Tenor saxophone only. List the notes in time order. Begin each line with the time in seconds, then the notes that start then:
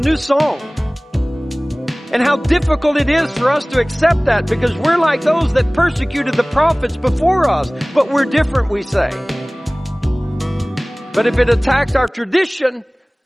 0.60 A3
0.78 A3
3.19 G3
4.48 E3
4.85 E3
6.15 D3
9.12 G3
10.41 E3
11.14 E3